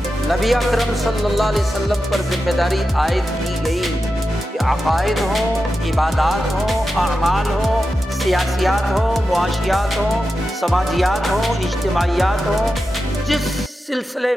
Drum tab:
CC |------------------------------------------------|x-----------------------------------------------|------------------------------------------------|------------------------------------------------|
HH |x-----x-----x--x--o-----x-----x-----x-----x-----|x-----x-----x--x--o-----x-----x-----x-----x-----|x-----x-----x--x--o-----x-----x-----x-----x-----|x-----x-----x--x--o-----x-----x-----x-----x-----|
CP |------------------x-----x-----------------------|------------------x-----x-----------------------|------------------------x-----------------------|------------------x-----x-----------------------|
SD |------------------r-----------------------------|------------------r--------------r--------------|------------------r-----------------------------|------------------r--------------r--------------|
BD |------------------------------------------------|o--------o--------------------------------o-----|o-----------------o-----------------------------|o--------o--------------------------------o-----|

CC |------------------------------------------------|------------------------------------------------|------------------------------------------------|------------------------------------------------|
HH |x-----x-----x--x--o-----x-----x-----x-----x-----|x-----x-----x--x--o-----x-----x-----x-----x-----|x-----x-----x--x--o-----x-----x-----x-----x-----|x-----x-----x--x--o-----x-----x-----x-----x-----|
CP |------------------x-----x-----------------------|------------------x-----x-----------------------|------------------------x-----------------------|------------------x-----x-----------------------|
SD |------------------r-----------------------------|------------------r--------------r--------------|------------------r-----------------------------|------------------r--------------r--------------|
BD |o-----------------o-----------------------------|o--------o--------------------------------o-----|o-----------------o-----------------------------|o--------o--------------------------------o-----|

CC |------------------------------------------------|
HH |x-----x-----x--x--o-----x-----x-----x-----x-----|
CP |------------------x-----x-----------------------|
SD |------------------r-----------------o---o---o---|
BD |o-----------------o-----------------------------|